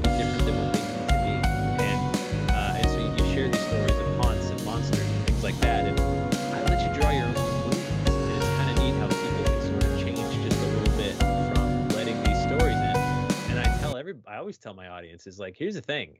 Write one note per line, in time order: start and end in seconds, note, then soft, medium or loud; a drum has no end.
0.04 0.31 F#1 loud
0.04 2.81 D3 medium
0.04 5.59 F#3 medium
0.04 0.30 B3 medium
0.04 2.81 B3 medium
0.04 0.30 D4 medium
0.04 0.30 F#4 medium
0.04 2.81 F#4 medium
0.04 0.31 B4 medium
0.04 0.31 D5 medium
0.04 1.07 F5 loud
0.04 kick loud
0.04 crash loud
0.39 0.66 F#1 loud
0.39 1.43 B3 medium
0.39 1.43 D4 medium
0.39 1.44 F#4 medium
0.39 1.44 B4 medium
0.39 0.46 C#5 medium
0.39 kick medium
0.39 closed hi-hat medium
0.46 1.47 D5 medium
0.74 snare loud
0.74 closed hi-hat medium
0.74 tambourine medium
1.08 1.44 F#1 medium
1.08 1.45 F5 loud
1.08 kick loud
1.08 closed hi-hat medium
1.43 1.70 G#1 medium
1.43 1.80 F#5 loud
1.43 kick loud
1.43 closed hi-hat loud
1.78 2.05 F#1 loud
1.78 2.51 B4 loud
1.78 closed hi-hat medium
2.14 snare loud
2.14 closed hi-hat medium
2.14 tambourine medium
2.31 2.44 G#1 medium
2.48 2.62 E1 medium
2.48 2.84 F#5 loud
2.48 kick loud
2.48 open hi-hat medium
2.66 2.79 F1 medium
2.83 3.10 F#1 loud
2.83 11.17 C#3 medium
2.83 5.60 A#3 medium
2.83 3.09 C#4 medium
2.83 5.60 D#4 medium
2.83 3.10 D#4 medium
2.83 3.10 F#4 medium
2.83 3.10 A#4 medium
2.83 3.10 C#5 medium
2.83 3.49 D#5 loud
2.83 kick loud
2.83 closed hi-hat loud
3.18 3.45 F#1 medium
3.18 4.23 C#4 medium
3.18 4.23 D#4 medium
3.18 4.23 F#4 medium
3.18 4.23 A#4 medium
3.18 4.23 C#5 medium
3.18 kick medium
3.18 closed hi-hat medium
3.53 3.89 D#5 loud
3.53 snare loud
3.53 closed hi-hat medium
3.53 tambourine medium
3.71 3.84 G#1 medium
3.88 5.24 C#5 loud
3.88 kick loud
3.88 closed hi-hat medium
4.06 4.19 F#1 medium
4.23 4.49 F#2 loud
4.23 kick loud
4.23 closed hi-hat loud
4.58 closed hi-hat medium
4.75 4.88 F#1 loud
4.93 5.19 G#1 medium
4.93 snare loud
4.93 closed hi-hat medium
4.93 tambourine medium
5.28 5.54 F1 loud
5.28 kick loud
5.28 open hi-hat medium
5.62 5.89 F#1 loud
5.62 11.17 G#3 medium
5.62 8.04 B3 medium
5.62 5.88 C#4 medium
5.62 8.04 F4 medium
5.62 5.89 F4 medium
5.62 5.89 G#4 medium
5.62 5.89 B4 medium
5.62 5.89 C#5 medium
5.62 6.64 F5 loud
5.62 kick loud
5.62 closed hi-hat loud
5.97 6.24 F#1 loud
5.97 7.02 C#4 medium
5.97 7.02 F4 medium
5.97 7.02 G#4 medium
5.97 7.02 B4 medium
5.97 7.02 C#5 medium
5.97 kick medium
5.97 closed hi-hat medium
6.32 snare loud
6.32 closed hi-hat medium
6.32 tambourine medium
6.66 6.94 F1 medium
6.66 7.02 F5 loud
6.66 kick loud
6.66 closed hi-hat medium
7.00 7.28 G#1 loud
7.00 7.37 G#5 loud
7.00 kick loud
7.00 closed hi-hat loud
7.35 7.63 F1 loud
7.35 8.04 C#5 loud
7.35 closed hi-hat medium
7.72 snare loud
7.72 closed hi-hat medium
7.72 tambourine medium
7.89 8.02 G#1 loud
8.05 8.20 F#1 loud
8.05 11.18 A#3 medium
8.05 8.62 C#4 medium
8.05 8.62 F#4 medium
8.05 13.93 F#4 loud
8.05 8.63 G#4 medium
8.05 8.63 A#4 medium
8.05 8.42 C#5 medium
8.05 8.63 C#5 medium
8.05 kick loud
8.05 crash medium
8.24 8.37 F1 medium
8.40 8.68 F#1 loud
8.40 9.09 A#4 medium
8.40 closed hi-hat loud
8.76 9.03 F#1 loud
8.76 9.81 C#4 medium
8.76 9.81 F#4 medium
8.76 9.81 G#4 medium
8.76 9.81 A#4 medium
8.76 9.81 C#5 medium
8.76 kick medium
8.76 closed hi-hat medium
9.10 9.47 A#4 medium
9.10 snare loud
9.10 closed hi-hat medium
9.10 tambourine medium
9.29 9.42 F#1 loud
9.45 10.81 C#5 medium
9.45 kick medium
9.45 closed hi-hat medium
9.64 9.77 F#2 medium
9.81 10.07 F#2 loud
9.81 9.95 A#3 medium
9.81 9.95 C#4 medium
9.81 9.95 G#4 loud
9.81 kick medium
9.81 closed hi-hat loud
10.16 10.30 A#3 medium
10.16 10.30 C#4 medium
10.16 10.30 G#4 medium
10.16 closed hi-hat medium
10.33 10.47 G#2 loud
10.51 10.77 G#1 loud
10.51 11.01 A#3 loud
10.51 11.01 C#4 loud
10.51 11.01 G#4 loud
10.51 snare loud
10.51 closed hi-hat medium
10.51 tambourine medium
10.85 10.99 F1 medium
10.85 kick medium
10.85 open hi-hat medium
11.20 11.47 F#1 loud
11.20 13.93 D3 medium
11.20 13.93 F#3 medium
11.20 11.47 B3 medium
11.20 13.93 B3 medium
11.20 11.47 D4 medium
11.20 11.47 F#4 medium
11.20 11.47 B4 medium
11.20 11.47 D5 medium
11.20 12.23 F5 loud
11.20 kick loud
11.20 closed hi-hat loud
11.55 11.82 F#1 loud
11.55 12.60 B3 medium
11.55 12.60 D4 medium
11.55 12.60 F#4 medium
11.55 12.60 B4 medium
11.55 12.60 D5 medium
11.55 kick medium
11.55 closed hi-hat medium
11.90 snare loud
11.90 closed hi-hat medium
11.90 tambourine medium
12.25 12.60 F#1 medium
12.25 12.57 F5 loud
12.25 kick loud
12.25 closed hi-hat medium
12.59 12.86 G#1 loud
12.59 12.92 F#5 loud
12.59 kick loud
12.59 closed hi-hat loud
12.94 13.21 F#1 loud
12.94 13.60 B4 loud
12.94 closed hi-hat medium
13.30 snare loud
13.30 closed hi-hat medium
13.30 tambourine medium
13.47 13.60 G#1 medium
13.64 13.78 E1 medium
13.64 13.72 F#5 loud
13.64 kick loud
13.64 open hi-hat medium
13.82 13.93 F1 medium